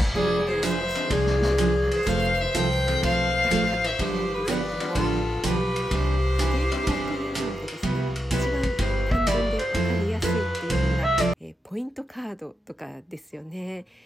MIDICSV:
0, 0, Header, 1, 7, 480
1, 0, Start_track
1, 0, Key_signature, 0, "major"
1, 0, Tempo, 479616
1, 146, Time_signature, 4, 2, 24, 8
1, 11344, End_track
2, 0, Start_track
2, 0, Title_t, "Fiddle"
2, 0, Program_c, 0, 110
2, 153, Note_on_c, 0, 74, 101
2, 477, Note_on_c, 0, 72, 83
2, 492, Note_off_c, 0, 74, 0
2, 634, Note_on_c, 0, 76, 97
2, 649, Note_off_c, 0, 72, 0
2, 1115, Note_on_c, 0, 74, 90
2, 1130, Note_off_c, 0, 76, 0
2, 1921, Note_off_c, 0, 74, 0
2, 1938, Note_on_c, 0, 72, 96
2, 2074, Note_on_c, 0, 77, 108
2, 2089, Note_off_c, 0, 72, 0
2, 2414, Note_on_c, 0, 76, 97
2, 2429, Note_off_c, 0, 77, 0
2, 2570, Note_on_c, 0, 79, 107
2, 2585, Note_off_c, 0, 76, 0
2, 3043, Note_off_c, 0, 79, 0
2, 3049, Note_on_c, 0, 77, 113
2, 3864, Note_on_c, 0, 76, 94
2, 3879, Note_off_c, 0, 77, 0
2, 4015, Note_on_c, 0, 72, 91
2, 4030, Note_off_c, 0, 76, 0
2, 4344, Note_on_c, 0, 71, 87
2, 4359, Note_off_c, 0, 72, 0
2, 4512, Note_on_c, 0, 74, 101
2, 4527, Note_off_c, 0, 71, 0
2, 4976, Note_off_c, 0, 74, 0
2, 4987, Note_on_c, 0, 69, 89
2, 5468, Note_on_c, 0, 71, 95
2, 5483, Note_off_c, 0, 69, 0
2, 5945, Note_on_c, 0, 72, 95
2, 5960, Note_off_c, 0, 71, 0
2, 7699, Note_off_c, 0, 72, 0
2, 11344, End_track
3, 0, Start_track
3, 0, Title_t, "Clarinet"
3, 0, Program_c, 1, 71
3, 153, Note_on_c, 1, 68, 83
3, 479, Note_off_c, 1, 68, 0
3, 479, Note_on_c, 1, 68, 76
3, 635, Note_on_c, 1, 72, 75
3, 650, Note_off_c, 1, 68, 0
3, 1119, Note_on_c, 1, 68, 79
3, 1134, Note_off_c, 1, 72, 0
3, 1923, Note_off_c, 1, 68, 0
3, 1933, Note_on_c, 1, 68, 80
3, 2091, Note_on_c, 1, 72, 97
3, 2106, Note_off_c, 1, 68, 0
3, 2414, Note_off_c, 1, 72, 0
3, 2414, Note_on_c, 1, 72, 83
3, 2562, Note_off_c, 1, 72, 0
3, 2562, Note_on_c, 1, 72, 87
3, 3039, Note_off_c, 1, 72, 0
3, 3052, Note_on_c, 1, 72, 83
3, 3855, Note_off_c, 1, 72, 0
3, 3855, Note_on_c, 1, 72, 75
3, 4019, Note_on_c, 1, 67, 91
3, 4034, Note_off_c, 1, 72, 0
3, 4350, Note_off_c, 1, 67, 0
3, 4350, Note_on_c, 1, 67, 80
3, 4508, Note_on_c, 1, 71, 79
3, 4523, Note_off_c, 1, 67, 0
3, 4974, Note_off_c, 1, 71, 0
3, 4979, Note_on_c, 1, 65, 70
3, 5453, Note_on_c, 1, 67, 82
3, 5468, Note_off_c, 1, 65, 0
3, 5931, Note_off_c, 1, 67, 0
3, 5931, Note_on_c, 1, 67, 80
3, 7692, Note_off_c, 1, 67, 0
3, 8336, Note_on_c, 1, 71, 78
3, 8816, Note_on_c, 1, 72, 74
3, 8831, Note_off_c, 1, 71, 0
3, 9122, Note_on_c, 1, 76, 100
3, 9137, Note_off_c, 1, 72, 0
3, 9284, Note_on_c, 1, 74, 89
3, 9299, Note_off_c, 1, 76, 0
3, 9583, Note_off_c, 1, 74, 0
3, 9589, Note_on_c, 1, 72, 84
3, 10041, Note_off_c, 1, 72, 0
3, 10245, Note_on_c, 1, 71, 86
3, 10727, Note_on_c, 1, 72, 85
3, 10742, Note_off_c, 1, 71, 0
3, 11042, Note_on_c, 1, 76, 108
3, 11057, Note_off_c, 1, 72, 0
3, 11216, Note_on_c, 1, 74, 86
3, 11231, Note_off_c, 1, 76, 0
3, 11344, Note_off_c, 1, 74, 0
3, 11344, End_track
4, 0, Start_track
4, 0, Title_t, "Honky-tonk piano"
4, 0, Program_c, 2, 3
4, 950, Note_on_c, 2, 53, 68
4, 955, Note_on_c, 2, 56, 63
4, 957, Note_on_c, 2, 60, 58
4, 961, Note_on_c, 2, 62, 78
4, 1557, Note_off_c, 2, 53, 0
4, 1560, Note_off_c, 2, 56, 0
4, 1561, Note_off_c, 2, 60, 0
4, 1563, Note_off_c, 2, 62, 0
4, 2873, Note_on_c, 2, 53, 65
4, 2878, Note_on_c, 2, 57, 65
4, 2880, Note_on_c, 2, 60, 70
4, 2888, Note_on_c, 2, 65, 76
4, 3482, Note_off_c, 2, 53, 0
4, 3484, Note_off_c, 2, 57, 0
4, 3485, Note_off_c, 2, 60, 0
4, 3489, Note_off_c, 2, 65, 0
4, 4801, Note_on_c, 2, 55, 67
4, 4806, Note_on_c, 2, 59, 61
4, 4809, Note_on_c, 2, 62, 64
4, 4813, Note_on_c, 2, 65, 74
4, 5407, Note_off_c, 2, 55, 0
4, 5410, Note_off_c, 2, 59, 0
4, 5411, Note_off_c, 2, 62, 0
4, 5413, Note_off_c, 2, 65, 0
4, 6720, Note_on_c, 2, 55, 72
4, 6724, Note_on_c, 2, 60, 66
4, 6729, Note_on_c, 2, 62, 70
4, 6733, Note_on_c, 2, 64, 81
4, 7327, Note_off_c, 2, 55, 0
4, 7329, Note_off_c, 2, 60, 0
4, 7331, Note_off_c, 2, 62, 0
4, 7333, Note_off_c, 2, 64, 0
4, 11344, End_track
5, 0, Start_track
5, 0, Title_t, "Steel-string acoustic guitar"
5, 0, Program_c, 3, 25
5, 149, Note_on_c, 3, 53, 53
5, 154, Note_on_c, 3, 60, 64
5, 157, Note_on_c, 3, 68, 69
5, 158, Note_on_c, 3, 62, 65
5, 379, Note_off_c, 3, 53, 0
5, 382, Note_off_c, 3, 60, 0
5, 383, Note_off_c, 3, 68, 0
5, 384, Note_off_c, 3, 62, 0
5, 623, Note_on_c, 3, 53, 71
5, 628, Note_on_c, 3, 60, 69
5, 632, Note_on_c, 3, 62, 81
5, 633, Note_on_c, 3, 68, 85
5, 748, Note_off_c, 3, 53, 0
5, 750, Note_off_c, 3, 60, 0
5, 753, Note_off_c, 3, 62, 0
5, 753, Note_off_c, 3, 68, 0
5, 1098, Note_on_c, 3, 53, 53
5, 1100, Note_on_c, 3, 60, 57
5, 1105, Note_on_c, 3, 62, 54
5, 1109, Note_on_c, 3, 68, 58
5, 1335, Note_off_c, 3, 53, 0
5, 1337, Note_off_c, 3, 60, 0
5, 1339, Note_off_c, 3, 62, 0
5, 1341, Note_off_c, 3, 68, 0
5, 1580, Note_on_c, 3, 53, 80
5, 1589, Note_on_c, 3, 60, 73
5, 1590, Note_on_c, 3, 62, 77
5, 1593, Note_on_c, 3, 68, 80
5, 1708, Note_off_c, 3, 53, 0
5, 1713, Note_off_c, 3, 60, 0
5, 1713, Note_off_c, 3, 62, 0
5, 1715, Note_off_c, 3, 68, 0
5, 2062, Note_on_c, 3, 53, 54
5, 2062, Note_on_c, 3, 57, 61
5, 2064, Note_on_c, 3, 60, 61
5, 2069, Note_on_c, 3, 65, 68
5, 2070, Note_on_c, 3, 69, 68
5, 2299, Note_off_c, 3, 53, 0
5, 2299, Note_off_c, 3, 57, 0
5, 2300, Note_off_c, 3, 60, 0
5, 2302, Note_off_c, 3, 65, 0
5, 2303, Note_off_c, 3, 69, 0
5, 2543, Note_on_c, 3, 53, 76
5, 2548, Note_on_c, 3, 57, 77
5, 2550, Note_on_c, 3, 60, 84
5, 2554, Note_on_c, 3, 65, 85
5, 2554, Note_on_c, 3, 69, 86
5, 2671, Note_off_c, 3, 53, 0
5, 2674, Note_off_c, 3, 57, 0
5, 2675, Note_off_c, 3, 60, 0
5, 2676, Note_off_c, 3, 65, 0
5, 2677, Note_off_c, 3, 69, 0
5, 3030, Note_on_c, 3, 53, 48
5, 3031, Note_on_c, 3, 57, 56
5, 3037, Note_on_c, 3, 60, 59
5, 3037, Note_on_c, 3, 65, 64
5, 3041, Note_on_c, 3, 69, 54
5, 3265, Note_off_c, 3, 53, 0
5, 3265, Note_off_c, 3, 57, 0
5, 3268, Note_off_c, 3, 60, 0
5, 3268, Note_off_c, 3, 65, 0
5, 3270, Note_off_c, 3, 69, 0
5, 3507, Note_on_c, 3, 53, 85
5, 3508, Note_on_c, 3, 57, 80
5, 3513, Note_on_c, 3, 60, 79
5, 3515, Note_on_c, 3, 65, 75
5, 3515, Note_on_c, 3, 69, 76
5, 3635, Note_off_c, 3, 53, 0
5, 3635, Note_off_c, 3, 57, 0
5, 3637, Note_off_c, 3, 60, 0
5, 3638, Note_off_c, 3, 65, 0
5, 3638, Note_off_c, 3, 69, 0
5, 3990, Note_on_c, 3, 50, 61
5, 3990, Note_on_c, 3, 53, 55
5, 3995, Note_on_c, 3, 59, 63
5, 3997, Note_on_c, 3, 62, 64
5, 4000, Note_on_c, 3, 67, 63
5, 4226, Note_off_c, 3, 50, 0
5, 4226, Note_off_c, 3, 53, 0
5, 4228, Note_off_c, 3, 59, 0
5, 4229, Note_off_c, 3, 62, 0
5, 4230, Note_off_c, 3, 67, 0
5, 4475, Note_on_c, 3, 50, 78
5, 4480, Note_on_c, 3, 53, 80
5, 4482, Note_on_c, 3, 59, 84
5, 4484, Note_on_c, 3, 62, 80
5, 4485, Note_on_c, 3, 67, 87
5, 4600, Note_off_c, 3, 50, 0
5, 4602, Note_off_c, 3, 53, 0
5, 4603, Note_off_c, 3, 59, 0
5, 4604, Note_off_c, 3, 62, 0
5, 4604, Note_off_c, 3, 67, 0
5, 4951, Note_on_c, 3, 50, 55
5, 4954, Note_on_c, 3, 53, 58
5, 4956, Note_on_c, 3, 59, 59
5, 4958, Note_on_c, 3, 62, 50
5, 4964, Note_on_c, 3, 67, 55
5, 5187, Note_off_c, 3, 50, 0
5, 5188, Note_off_c, 3, 53, 0
5, 5189, Note_off_c, 3, 59, 0
5, 5190, Note_off_c, 3, 62, 0
5, 5194, Note_off_c, 3, 67, 0
5, 5438, Note_on_c, 3, 50, 70
5, 5442, Note_on_c, 3, 53, 79
5, 5442, Note_on_c, 3, 59, 85
5, 5446, Note_on_c, 3, 62, 80
5, 5448, Note_on_c, 3, 67, 78
5, 5562, Note_off_c, 3, 50, 0
5, 5564, Note_off_c, 3, 53, 0
5, 5564, Note_off_c, 3, 59, 0
5, 5566, Note_off_c, 3, 62, 0
5, 5567, Note_off_c, 3, 67, 0
5, 5914, Note_on_c, 3, 48, 61
5, 5917, Note_on_c, 3, 52, 66
5, 5920, Note_on_c, 3, 62, 65
5, 5924, Note_on_c, 3, 67, 63
5, 6149, Note_off_c, 3, 48, 0
5, 6151, Note_off_c, 3, 52, 0
5, 6152, Note_off_c, 3, 62, 0
5, 6154, Note_off_c, 3, 67, 0
5, 6389, Note_on_c, 3, 48, 73
5, 6393, Note_on_c, 3, 52, 81
5, 6398, Note_on_c, 3, 62, 78
5, 6399, Note_on_c, 3, 67, 76
5, 6518, Note_off_c, 3, 48, 0
5, 6520, Note_off_c, 3, 52, 0
5, 6522, Note_off_c, 3, 62, 0
5, 6523, Note_off_c, 3, 67, 0
5, 6868, Note_on_c, 3, 48, 46
5, 6876, Note_on_c, 3, 52, 55
5, 6877, Note_on_c, 3, 62, 60
5, 6881, Note_on_c, 3, 67, 61
5, 7106, Note_off_c, 3, 48, 0
5, 7110, Note_off_c, 3, 52, 0
5, 7111, Note_off_c, 3, 62, 0
5, 7112, Note_off_c, 3, 67, 0
5, 7350, Note_on_c, 3, 48, 69
5, 7358, Note_on_c, 3, 52, 77
5, 7360, Note_on_c, 3, 62, 78
5, 7360, Note_on_c, 3, 67, 77
5, 7478, Note_off_c, 3, 48, 0
5, 7482, Note_off_c, 3, 52, 0
5, 7483, Note_off_c, 3, 62, 0
5, 7483, Note_off_c, 3, 67, 0
5, 7832, Note_on_c, 3, 48, 55
5, 7836, Note_on_c, 3, 55, 62
5, 7841, Note_on_c, 3, 59, 60
5, 7841, Note_on_c, 3, 67, 62
5, 7842, Note_on_c, 3, 64, 61
5, 8067, Note_off_c, 3, 48, 0
5, 8069, Note_off_c, 3, 55, 0
5, 8072, Note_off_c, 3, 59, 0
5, 8072, Note_off_c, 3, 64, 0
5, 8072, Note_off_c, 3, 67, 0
5, 8315, Note_on_c, 3, 48, 74
5, 8317, Note_on_c, 3, 55, 80
5, 8322, Note_on_c, 3, 59, 78
5, 8322, Note_on_c, 3, 64, 81
5, 8327, Note_on_c, 3, 67, 79
5, 8440, Note_off_c, 3, 48, 0
5, 8441, Note_off_c, 3, 55, 0
5, 8443, Note_off_c, 3, 59, 0
5, 8443, Note_off_c, 3, 64, 0
5, 8446, Note_off_c, 3, 67, 0
5, 8791, Note_on_c, 3, 48, 52
5, 8794, Note_on_c, 3, 59, 54
5, 8795, Note_on_c, 3, 55, 50
5, 8798, Note_on_c, 3, 64, 59
5, 8802, Note_on_c, 3, 67, 58
5, 9026, Note_off_c, 3, 48, 0
5, 9027, Note_off_c, 3, 59, 0
5, 9028, Note_off_c, 3, 55, 0
5, 9029, Note_off_c, 3, 64, 0
5, 9031, Note_off_c, 3, 67, 0
5, 9271, Note_on_c, 3, 48, 75
5, 9277, Note_on_c, 3, 55, 81
5, 9278, Note_on_c, 3, 59, 82
5, 9284, Note_on_c, 3, 64, 81
5, 9284, Note_on_c, 3, 67, 84
5, 9397, Note_off_c, 3, 48, 0
5, 9399, Note_off_c, 3, 55, 0
5, 9400, Note_off_c, 3, 59, 0
5, 9403, Note_off_c, 3, 64, 0
5, 9403, Note_off_c, 3, 67, 0
5, 9745, Note_on_c, 3, 53, 60
5, 9750, Note_on_c, 3, 60, 56
5, 9755, Note_on_c, 3, 64, 68
5, 9759, Note_on_c, 3, 69, 72
5, 9981, Note_off_c, 3, 53, 0
5, 9984, Note_off_c, 3, 60, 0
5, 9986, Note_off_c, 3, 64, 0
5, 9988, Note_off_c, 3, 69, 0
5, 10230, Note_on_c, 3, 53, 76
5, 10235, Note_on_c, 3, 60, 80
5, 10236, Note_on_c, 3, 64, 79
5, 10239, Note_on_c, 3, 69, 82
5, 10354, Note_off_c, 3, 53, 0
5, 10357, Note_off_c, 3, 60, 0
5, 10357, Note_off_c, 3, 64, 0
5, 10359, Note_off_c, 3, 69, 0
5, 10708, Note_on_c, 3, 53, 48
5, 10709, Note_on_c, 3, 60, 62
5, 10715, Note_on_c, 3, 64, 59
5, 10715, Note_on_c, 3, 69, 52
5, 10940, Note_off_c, 3, 53, 0
5, 10941, Note_off_c, 3, 60, 0
5, 10944, Note_off_c, 3, 64, 0
5, 10944, Note_off_c, 3, 69, 0
5, 11186, Note_on_c, 3, 53, 79
5, 11190, Note_on_c, 3, 60, 77
5, 11192, Note_on_c, 3, 64, 80
5, 11196, Note_on_c, 3, 69, 81
5, 11310, Note_off_c, 3, 53, 0
5, 11312, Note_off_c, 3, 60, 0
5, 11313, Note_off_c, 3, 64, 0
5, 11315, Note_off_c, 3, 69, 0
5, 11344, End_track
6, 0, Start_track
6, 0, Title_t, "Upright bass"
6, 0, Program_c, 4, 32
6, 146, Note_on_c, 4, 29, 77
6, 917, Note_off_c, 4, 29, 0
6, 1104, Note_on_c, 4, 36, 85
6, 1877, Note_off_c, 4, 36, 0
6, 2065, Note_on_c, 4, 29, 78
6, 2453, Note_off_c, 4, 29, 0
6, 2548, Note_on_c, 4, 36, 82
6, 2960, Note_off_c, 4, 36, 0
6, 3032, Note_on_c, 4, 35, 77
6, 3442, Note_off_c, 4, 35, 0
6, 3516, Note_on_c, 4, 33, 91
6, 3925, Note_off_c, 4, 33, 0
6, 3994, Note_on_c, 4, 31, 78
6, 4765, Note_off_c, 4, 31, 0
6, 4958, Note_on_c, 4, 33, 85
6, 5367, Note_off_c, 4, 33, 0
6, 5439, Note_on_c, 4, 35, 87
6, 5848, Note_off_c, 4, 35, 0
6, 5915, Note_on_c, 4, 36, 83
6, 6686, Note_off_c, 4, 36, 0
6, 6877, Note_on_c, 4, 31, 81
6, 7646, Note_off_c, 4, 31, 0
6, 7837, Note_on_c, 4, 36, 80
6, 8605, Note_off_c, 4, 36, 0
6, 8794, Note_on_c, 4, 31, 83
6, 9562, Note_off_c, 4, 31, 0
6, 9752, Note_on_c, 4, 41, 83
6, 10518, Note_off_c, 4, 41, 0
6, 10710, Note_on_c, 4, 36, 85
6, 11344, Note_off_c, 4, 36, 0
6, 11344, End_track
7, 0, Start_track
7, 0, Title_t, "Drums"
7, 145, Note_on_c, 9, 36, 29
7, 245, Note_off_c, 9, 36, 0
7, 627, Note_on_c, 9, 44, 56
7, 627, Note_on_c, 9, 51, 70
7, 727, Note_off_c, 9, 44, 0
7, 727, Note_off_c, 9, 51, 0
7, 952, Note_on_c, 9, 51, 44
7, 1052, Note_off_c, 9, 51, 0
7, 1105, Note_on_c, 9, 36, 35
7, 1105, Note_on_c, 9, 51, 66
7, 1205, Note_off_c, 9, 36, 0
7, 1205, Note_off_c, 9, 51, 0
7, 1265, Note_on_c, 9, 38, 29
7, 1365, Note_off_c, 9, 38, 0
7, 1422, Note_on_c, 9, 38, 46
7, 1522, Note_off_c, 9, 38, 0
7, 1584, Note_on_c, 9, 44, 64
7, 1584, Note_on_c, 9, 51, 70
7, 1684, Note_off_c, 9, 44, 0
7, 1684, Note_off_c, 9, 51, 0
7, 1915, Note_on_c, 9, 51, 48
7, 2015, Note_off_c, 9, 51, 0
7, 2067, Note_on_c, 9, 36, 32
7, 2067, Note_on_c, 9, 51, 59
7, 2167, Note_off_c, 9, 36, 0
7, 2167, Note_off_c, 9, 51, 0
7, 2546, Note_on_c, 9, 44, 64
7, 2546, Note_on_c, 9, 51, 73
7, 2646, Note_off_c, 9, 44, 0
7, 2646, Note_off_c, 9, 51, 0
7, 2880, Note_on_c, 9, 51, 45
7, 2980, Note_off_c, 9, 51, 0
7, 3032, Note_on_c, 9, 36, 35
7, 3034, Note_on_c, 9, 51, 65
7, 3132, Note_off_c, 9, 36, 0
7, 3134, Note_off_c, 9, 51, 0
7, 3514, Note_on_c, 9, 44, 62
7, 3514, Note_on_c, 9, 51, 75
7, 3614, Note_off_c, 9, 44, 0
7, 3614, Note_off_c, 9, 51, 0
7, 3845, Note_on_c, 9, 51, 50
7, 3945, Note_off_c, 9, 51, 0
7, 3995, Note_on_c, 9, 36, 35
7, 3995, Note_on_c, 9, 51, 58
7, 4095, Note_off_c, 9, 36, 0
7, 4095, Note_off_c, 9, 51, 0
7, 4479, Note_on_c, 9, 44, 56
7, 4479, Note_on_c, 9, 51, 66
7, 4579, Note_off_c, 9, 44, 0
7, 4579, Note_off_c, 9, 51, 0
7, 4805, Note_on_c, 9, 51, 46
7, 4905, Note_off_c, 9, 51, 0
7, 4956, Note_on_c, 9, 36, 38
7, 4957, Note_on_c, 9, 51, 66
7, 5056, Note_off_c, 9, 36, 0
7, 5057, Note_off_c, 9, 51, 0
7, 5438, Note_on_c, 9, 44, 63
7, 5438, Note_on_c, 9, 51, 72
7, 5539, Note_off_c, 9, 44, 0
7, 5539, Note_off_c, 9, 51, 0
7, 5763, Note_on_c, 9, 51, 49
7, 5863, Note_off_c, 9, 51, 0
7, 5915, Note_on_c, 9, 36, 31
7, 5915, Note_on_c, 9, 51, 58
7, 6015, Note_off_c, 9, 36, 0
7, 6015, Note_off_c, 9, 51, 0
7, 6395, Note_on_c, 9, 44, 58
7, 6395, Note_on_c, 9, 51, 68
7, 6495, Note_off_c, 9, 44, 0
7, 6495, Note_off_c, 9, 51, 0
7, 6721, Note_on_c, 9, 51, 45
7, 6821, Note_off_c, 9, 51, 0
7, 6873, Note_on_c, 9, 51, 68
7, 6877, Note_on_c, 9, 36, 38
7, 6973, Note_off_c, 9, 51, 0
7, 6977, Note_off_c, 9, 36, 0
7, 7356, Note_on_c, 9, 44, 60
7, 7356, Note_on_c, 9, 51, 68
7, 7457, Note_off_c, 9, 44, 0
7, 7457, Note_off_c, 9, 51, 0
7, 7684, Note_on_c, 9, 51, 48
7, 7784, Note_off_c, 9, 51, 0
7, 7837, Note_on_c, 9, 36, 26
7, 7837, Note_on_c, 9, 51, 54
7, 7937, Note_off_c, 9, 36, 0
7, 7937, Note_off_c, 9, 51, 0
7, 8162, Note_on_c, 9, 51, 44
7, 8262, Note_off_c, 9, 51, 0
7, 8312, Note_on_c, 9, 44, 57
7, 8312, Note_on_c, 9, 51, 66
7, 8315, Note_on_c, 9, 36, 29
7, 8412, Note_off_c, 9, 44, 0
7, 8412, Note_off_c, 9, 51, 0
7, 8415, Note_off_c, 9, 36, 0
7, 8638, Note_on_c, 9, 51, 47
7, 8642, Note_on_c, 9, 36, 45
7, 8738, Note_off_c, 9, 51, 0
7, 8742, Note_off_c, 9, 36, 0
7, 8792, Note_on_c, 9, 51, 68
7, 8795, Note_on_c, 9, 36, 29
7, 8892, Note_off_c, 9, 51, 0
7, 8895, Note_off_c, 9, 36, 0
7, 9121, Note_on_c, 9, 36, 57
7, 9221, Note_off_c, 9, 36, 0
7, 9274, Note_on_c, 9, 36, 23
7, 9274, Note_on_c, 9, 44, 64
7, 9274, Note_on_c, 9, 51, 69
7, 9374, Note_off_c, 9, 36, 0
7, 9374, Note_off_c, 9, 44, 0
7, 9374, Note_off_c, 9, 51, 0
7, 9599, Note_on_c, 9, 51, 45
7, 9699, Note_off_c, 9, 51, 0
7, 9752, Note_on_c, 9, 36, 19
7, 9752, Note_on_c, 9, 51, 58
7, 9852, Note_off_c, 9, 36, 0
7, 9852, Note_off_c, 9, 51, 0
7, 10228, Note_on_c, 9, 44, 57
7, 10228, Note_on_c, 9, 51, 69
7, 10230, Note_on_c, 9, 36, 26
7, 10328, Note_off_c, 9, 44, 0
7, 10328, Note_off_c, 9, 51, 0
7, 10330, Note_off_c, 9, 36, 0
7, 10554, Note_on_c, 9, 51, 51
7, 10654, Note_off_c, 9, 51, 0
7, 10706, Note_on_c, 9, 51, 68
7, 10708, Note_on_c, 9, 36, 29
7, 10806, Note_off_c, 9, 51, 0
7, 10808, Note_off_c, 9, 36, 0
7, 11187, Note_on_c, 9, 36, 23
7, 11187, Note_on_c, 9, 44, 68
7, 11187, Note_on_c, 9, 51, 76
7, 11287, Note_off_c, 9, 36, 0
7, 11287, Note_off_c, 9, 44, 0
7, 11287, Note_off_c, 9, 51, 0
7, 11344, End_track
0, 0, End_of_file